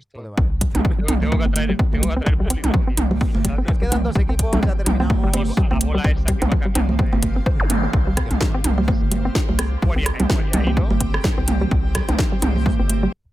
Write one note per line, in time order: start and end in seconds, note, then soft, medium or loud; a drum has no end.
0.38 0.67 C2 medium
0.38 13.13 C4 medium
0.38 0.46 C4 loud
0.38 kick loud
0.53 13.13 G4 medium
0.61 0.70 G3 loud
0.61 kick medium
0.61 closed hi-hat medium
0.75 0.81 C2 medium
0.75 0.81 C4 medium
0.75 closed hi-hat soft
0.75 mid tom medium
0.85 kick loud
0.98 1.05 G3 loud
1.08 1.38 C2 medium
1.08 1.17 C4 loud
1.08 closed hi-hat medium
1.08 mid tom medium
1.16 4.96 G5 medium
1.21 13.13 C5 medium
1.21 high conga soft
1.32 1.41 G3 loud
1.32 kick loud
1.32 high conga medium
1.46 1.73 G1 loud
1.46 1.52 C4 medium
1.56 closed hi-hat medium
1.56 high conga medium
1.69 1.76 G3 loud
1.79 1.88 C4 loud
1.79 kick loud
1.93 2.21 C2 medium
1.93 high conga medium
2.03 2.12 G3 medium
2.03 closed hi-hat medium
2.17 2.23 C4 loud
2.26 2.56 C2 medium
2.26 kick loud
2.40 2.47 G3 loud
2.50 2.59 C4 loud
2.50 closed hi-hat medium
2.64 2.70 C2 medium
2.64 closed hi-hat soft
2.64 mid tom medium
2.74 2.82 G3 loud
2.74 kick loud
2.87 2.94 C4 loud
2.97 3.26 C2 medium
2.97 closed hi-hat medium
2.97 mid tom medium
3.11 3.17 G3 loud
3.11 high conga medium
3.21 3.30 C4 loud
3.21 kick loud
3.35 3.62 G1 loud
3.35 high conga medium
3.45 3.53 G3 loud
3.45 kick medium
3.45 closed hi-hat medium
3.58 3.65 C4 loud
3.68 kick loud
3.82 4.10 C2 medium
3.82 3.88 G3 loud
3.92 4.01 C4 loud
3.92 closed hi-hat medium
3.92 mid tom medium
3.92 high conga medium
4.15 4.45 C2 medium
4.15 4.24 G3 loud
4.15 kick loud
4.29 4.35 C4 loud
4.39 kick medium
4.39 closed hi-hat medium
4.53 4.59 C2 medium
4.53 4.59 G3 loud
4.53 closed hi-hat soft
4.53 mid tom medium
4.63 4.71 C4 loud
4.63 kick loud
4.86 5.15 C2 medium
4.86 4.95 G3 loud
4.86 closed hi-hat medium
4.86 mid tom medium
4.94 8.74 F5 medium
5.00 5.06 C4 loud
5.00 high conga soft
5.10 kick loud
5.10 high conga medium
5.24 5.51 G1 loud
5.24 5.30 G3 loud
5.33 5.42 C4 loud
5.33 closed hi-hat medium
5.33 high conga medium
5.57 5.66 G3 loud
5.57 kick loud
5.71 5.99 C2 medium
5.71 5.77 C4 loud
5.71 high conga medium
5.81 closed hi-hat medium
5.94 6.01 G3 medium
6.04 6.34 C2 medium
6.04 6.13 C4 loud
6.04 kick loud
6.28 6.37 G3 loud
6.28 kick medium
6.28 closed hi-hat medium
6.42 6.48 C2 medium
6.42 6.48 C4 loud
6.42 closed hi-hat soft
6.42 mid tom medium
6.52 kick loud
6.65 6.72 G3 medium
6.75 7.04 C2 medium
6.75 6.84 C4 loud
6.75 closed hi-hat medium
6.75 mid tom medium
6.89 high conga soft
6.99 7.08 G3 medium
6.99 kick loud
7.13 7.40 G1 loud
7.13 7.19 C4 loud
7.13 high conga medium
7.23 7.26 A#3 medium
7.23 kick medium
7.23 closed hi-hat medium
7.36 7.40 C4 medium
7.46 7.55 C5 loud
7.46 kick loud
7.60 7.87 G1 loud
7.60 zap medium
7.70 7.76 A#3 medium
7.70 closed hi-hat medium
7.70 mid tom medium
7.70 high conga medium
7.83 7.88 C4 medium
7.93 8.23 C2 loud
7.93 kick loud
8.07 8.13 G3 loud
8.17 8.26 C4 loud
8.17 kick medium
8.17 cross-stick medium
8.17 closed hi-hat medium
8.31 8.37 C2 medium
8.31 closed hi-hat soft
8.31 mid tom medium
8.41 8.49 G3 loud
8.41 kick loud
8.41 snare medium
8.54 8.61 C4 loud
8.64 8.93 C2 medium
8.64 closed hi-hat medium
8.64 mid tom medium
8.72 12.52 G5 medium
8.78 8.84 G3 loud
8.78 high conga soft
8.88 8.97 C4 loud
8.88 kick loud
8.88 high conga medium
9.02 9.29 G1 loud
9.12 9.20 G3 loud
9.12 closed hi-hat medium
9.12 high conga medium
9.25 9.32 C4 loud
9.35 kick loud
9.35 snare medium
9.49 9.76 C2 medium
9.49 9.55 G3 loud
9.49 high conga medium
9.59 9.68 C4 loud
9.59 cross-stick medium
9.59 closed hi-hat medium
9.82 10.12 C2 loud
9.82 9.91 G3 loud
9.82 kick loud
9.96 10.02 C4 loud
10.06 cross-stick medium
10.06 closed hi-hat medium
10.20 10.26 C2 medium
10.20 10.26 G3 loud
10.20 closed hi-hat soft
10.20 mid tom medium
10.30 10.38 C4 loud
10.30 kick loud
10.30 snare medium
10.53 10.82 C2 medium
10.53 10.62 G3 loud
10.53 closed hi-hat medium
10.53 mid tom medium
10.67 10.73 C4 loud
10.67 high conga soft
10.77 kick loud
10.90 11.18 G1 loud
10.90 10.97 G3 loud
10.90 high conga medium
11.00 11.09 C4 loud
11.00 kick medium
11.00 closed hi-hat medium
11.14 cross-stick medium
11.24 11.33 G3 loud
11.24 kick loud
11.24 snare medium
11.38 11.65 C2 medium
11.38 11.44 C4 loud
11.48 closed hi-hat medium
11.48 mid tom medium
11.48 high conga medium
11.61 11.68 G3 loud
11.71 12.00 C2 medium
11.71 11.80 C4 loud
11.71 kick loud
11.95 12.04 G3 loud
11.95 kick medium
11.95 cross-stick medium
11.95 closed hi-hat medium
12.09 12.15 C2 medium
12.09 12.15 C4 loud
12.09 closed hi-hat soft
12.09 mid tom medium
12.19 kick loud
12.19 snare medium
12.32 12.39 G3 loud
12.42 12.71 C2 medium
12.42 12.51 C4 loud
12.42 closed hi-hat medium
12.42 mid tom medium
12.49 13.13 F5 medium
12.56 high conga soft
12.66 12.75 G3 loud
12.66 kick loud
12.66 high conga medium
12.79 13.07 G1 loud
12.79 12.86 C4 loud
12.89 closed hi-hat medium
12.89 high conga medium
13.03 13.10 G3 loud